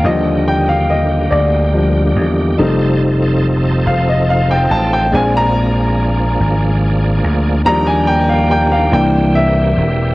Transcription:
X:1
M:6/8
L:1/16
Q:3/8=47
K:Eb
V:1 name="Upright piano"
e2 g f e2 d6- | d4 z2 f e f g =a g | a b6 z4 z | b a g f g f g2 =e4 |]
V:2 name="Upright piano" clef=bass
[D,F,G,]6 z2 [F,G,D]2 z2 | [G,=A,E]12 | [A,CD]2 z8 z2 | [F,G,D]2 z4 [=E,B,D]6 |]
V:3 name="Tonewheel organ"
[D,B,FG]12 | [F,CE=A]12 | [F,B,DA]12 | [E,B,DFG]6 [=E,B,CG]6 |]
V:4 name="Slap bass" clef=bass
E,,6 D,,4 _F,,2 | F,,,6 F,,,4 =A,,,2 | B,,,6 A,,,4 D,,2 | E,,6 C,,4 =E,,,2 |]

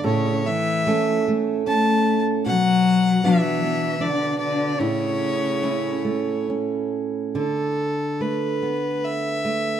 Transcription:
X:1
M:3/4
L:1/16
Q:1/4=74
K:D
V:1 name="Fiddle"
c2 e4 z2 a3 z | f4 e4 d2 d2 | c8 z4 | A4 B4 e4 |]
V:2 name="Steel-string acoustic guitar"
[A,,A]4 [A,CA]2 A,2 C4 | [B,,F]4 [B,DF]2 B,2 D4 | [A,,E]4 [A,CE]2 A,2 C4 | D,4 A,2 B,4 A,2 |]
V:3 name="Cello" clef=bass
C,2 E,4 z2 A,3 z | F,4 E,4 D,2 D,2 | C,8 z4 | z12 |]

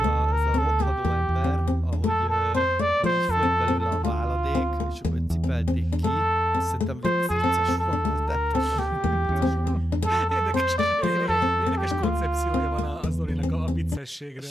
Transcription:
X:1
M:4/4
L:1/16
Q:"Swing 16ths" 1/4=120
K:F
V:1 name="Trumpet"
A2 B2 A2 G8 z2 | A2 A2 c2 d2 c2 A4 A2 | F8 z8 | A6 z2 c2 A4 A2- |
A2 B2 A2 G8 z2 | A2 A2 c2 d2 c2 A4 G2 | F8 z8 |]
V:2 name="Nylon-string guitar"
A,2 z2 C2 B,2 B,2 z C2 C2 D | A,2 z2 C2 A,2 A,2 z C2 C2 D | A,2 z2 C2 B,2 B,2 z C2 C2 D | A,2 z2 C2 A,2 A,2 z C2 C2 D |
A,2 z2 C2 B,2 B,2 z C2 C2 D | z4 C2 A,2 A,2 z C2 C2 D | A,2 z2 C2 B,2 z3 C2 C2 D |]
V:3 name="Fingered electric bass" clef=bass
D,,8 E,,2 E,,6 | F,,8 F,2 F,,6 | D,,8 E,,2 E,,6 | F,,8 F,2 F,,6 |
D,,8 E,,2 E,,6 | F,,8 F,2 F,,6 | D,,8 E,,2 E,,6 |]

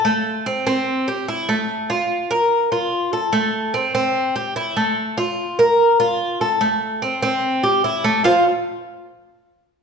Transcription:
X:1
M:4/4
L:1/8
Q:1/4=146
K:F
V:1 name="Cuban tres"
A,2 C C2 G E A,- | A, F2 B2 F2 A | A,2 C C2 G E A,- | A, F2 B2 F2 A |
A,2 C C2 G E A, | [Fcf] z6 z |]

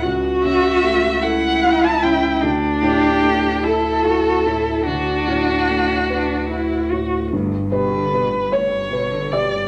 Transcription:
X:1
M:6/8
L:1/16
Q:3/8=50
K:Glyd
V:1 name="Violin"
z2 e4 f3 a g2 | z2 G4 A6 | F8- F2 z2 | z2 B4 c4 d2 |]
V:2 name="Felt piano"
z12 | z12 | z12 | z2 B4 c4 d2 |]
V:3 name="Felt piano"
C,,2 C,2 A,2 A2 E2 C,2 | D,,2 A,,2 A,2 A2 E2 A,,2 | D,,2 A,,2 A,2 B2 F2 A,,2 | G,,2 G2 B4 B2 G2 |]
V:4 name="Cello" clef=bass
F6 E6 | D6 E2 F2 E2 | D6 D2 E2 F2 | D,, G,, B,, D, B,, G,, D,, G,, B,, D, B,, G,, |]
V:5 name="Sub bass" clef=bass
C,,12 | D,,12- | D,,12 | G,,,12 |]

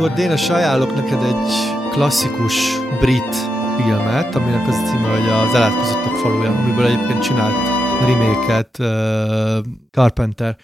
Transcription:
X:1
M:6/8
L:1/8
Q:3/8=56
K:F
V:1 name="Violin"
g2 a3 b | c'2 b a2 f | [K:Ddor] a2 b3 c' | a2 b3 c' |]
V:2 name="Viola"
B3 d3 | c3 d3 | [K:Ddor] c3 d d A | B3 d3 |]
V:3 name="Grand piano"
B,, [CEc] [CEc] [CEc] [CEc] [CEc] | A,, [CFc] [CFc] [CFc] [CFc] [CFc] | [K:Ddor] F,, [DFc] [DFc] [DFc] [DFc] [DFc] | G,, [DFB] [DFB] C,, [CEG] [CEG] |]
V:4 name="Cello"
G,2 A,3 B, | C2 B, A,2 F, | [K:Ddor] A,2 B,3 C | A,2 B,3 C |]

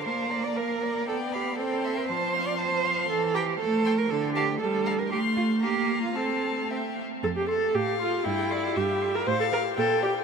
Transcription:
X:1
M:2/4
L:1/16
Q:1/4=118
K:F
V:1 name="Violin"
f2 b2 f2 b2 | g2 =b2 g2 c'2 | a2 c'2 a2 c'2 | z2 b2 z2 c'2 |
z2 a2 z2 b2 | c'4 b4 | a4 g2 z2 | z4 f4 |
g2 d2 e4 | f4 g4 |]
V:2 name="Violin"
B2 d2 B2 d2 | d2 f2 c2 e2 | c2 f2 c2 f2 | z2 g2 z2 g2 |
z2 f2 z2 f2 | f4 f4 | f4 e2 z2 | z2 c'2 z2 c'2 |
z2 c'2 z2 c'2 | z2 f2 z2 d2 |]
V:3 name="Cello"
c3 d B4 | A2 G2 A3 B | c3 d c4 | A2 G2 A3 B |
A2 G2 A3 B | G2 F2 G3 F | A4 z4 | F,,4 A,,4 |
G,,4 G,,4 | A,,4 B,,4 |]
V:4 name="Viola"
B,8 | =B,4 C4 | F,8 | E,4 A,4 |
D,4 G,4 | A,4 B,4 | C4 C2 z2 | A G A2 G2 F2 |
E4 G3 B | c A B2 A2 G2 |]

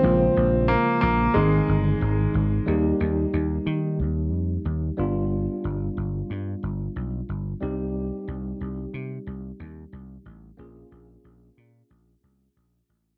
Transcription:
X:1
M:4/4
L:1/16
Q:"Swing 16ths" 1/4=91
K:Ebmix
V:1 name="Tine electric piano"
[D,F,A,B,F]8 [E,A,CEA]8 | [G,B,EG]12- [G,B,EG]2 [G,=B,=DF]2- | [G,=B,=DF]12- [G,B,DF]2 [G,CEG]2- | [G,CEG]12- [G,CEG]2 z2 |
[B,DFA]16 |]
V:2 name="Grand piano"
C4 B,2 B,2 A,6 z2 | z16 | z16 | z16 |
z16 |]
V:3 name="Slap bass" clef=bass
B,,,2 B,,,3 z B,,,2 A,,,2 G,,,2 A,,,2 A,,,2 | E,,2 E,,2 E,,2 E,2 E,,2 F,,2 E,,2 G,,,2- | G,,,2 G,,,2 G,,,2 G,,2 G,,,2 =B,,,2 G,,,2 C,,2- | C,,2 C,,2 C,,2 C,2 C,,2 E,,2 C,,2 =A,,,2 |
B,,,2 B,,,2 B,,,2 B,,2 B,,,2 C,,2 B,,,2 =A,,,2 |]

